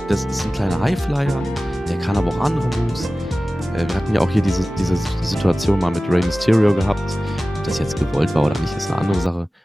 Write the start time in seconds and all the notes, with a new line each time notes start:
Already playing: F3 A#3 C4 F4 G4 A4 A#4 D5
0.11 C2, shaker
0.29 shaker
0.39 C5, kick, clap, closed hi-hat, shaker
0.56 F5, closed hi-hat
0.67 A#1 F3 A#3 C4 A#4 F5, shaker
0.87 shaker
0.98 F4 G4, kick, closed hi-hat, shaker
1.16 closed hi-hat
1.26 C2 F3 A#3 C4 F4 A#4, shaker
1.40 F3 A#3 C4
1.45 A#4, closed hi-hat, shaker
1.55 F4 G4, kick, clap, closed hi-hat, shaker
1.73 G4, closed hi-hat, shaker
1.86 F2 F4, shaker
2.03 shaker
2.12 A#1 C3 E3 A#3 C4 D4 E4 A4 D5 D6, kick, closed hi-hat, high bongo, shaker
2.17 A4
2.31 closed hi-hat
2.45 shaker
2.60 high bongo, shaker
2.73 A#4, kick, clap, closed hi-hat, shaker
2.89 C5, closed hi-hat, high conga
2.99 F1 E3 C4 D4 C5, low conga, shaker
3.05 C5
3.17 high bongo, shaker
3.31 F1 E4 A#4, kick, closed hi-hat, shaker
3.48 closed hi-hat
3.59 F4, high bongo, high conga, shaker
3.78 shaker
3.89 G4 A#4, kick, clap, closed hi-hat, shaker
4.06 C5, closed hi-hat, shaker
4.18 C5, high bongo, shaker
4.34 high conga, low conga, shaker
4.46 G3 C4 E4 G4 A4, kick, closed hi-hat, shaker
4.51 A4
4.63 closed hi-hat, high bongo
4.77 A1, shaker
4.94 shaker
5.06 C5, kick, clap, closed hi-hat, shaker
5.22 E5, closed hi-hat, high bongo, high conga
5.32 G1 G3 C4 E4 E5, low conga, shaker
5.37 D5
5.53 shaker
5.64 E4 A4, kick, closed hi-hat, high bongo, shaker
5.81 closed hi-hat
5.93 E4, high conga, shaker
6.11 shaker
6.22 C5, kick, clap, closed hi-hat, high bongo, shaker
6.39 E5, closed hi-hat, shaker
6.52 E5, shaker
6.68 high bongo, high conga, shaker
6.77 G1 G3 A#3 F4 A#4, kick, closed hi-hat
6.82 D3 F4 A5, shaker
6.97 closed hi-hat
7.11 shaker
7.27 high bongo, shaker
7.39 G4 A#4, kick, clap, closed hi-hat, shaker
7.55 D5, closed hi-hat, high conga
7.66 F1 G3 A#3 F4 D5, high bongo, low conga, shaker
7.71 C5
7.85 shaker
7.97 G2 F4, kick, closed hi-hat, shaker
8.14 closed hi-hat
8.26 high bongo, high conga, shaker
8.43 shaker
8.52 A4 A#4, kick, clap, closed hi-hat
8.56 G4, shaker
8.72 D5, closed hi-hat, high bongo, shaker
8.84 D5, shaker
9.01 high conga, low conga, shaker
9.12 F3 G3 A#3 C4 F4 A#4, kick, closed hi-hat, shaker
9.16 C3 A#3 G4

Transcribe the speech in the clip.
Das ist ein kleiner Highflyer, der kann aber auch andere Moves. Äh, wir hatten ja auch hier diese, diese Situation mal mit Rey Mysterio gehabt. Ob das jetzt gewollt war oder nicht, ist eine andere Sache,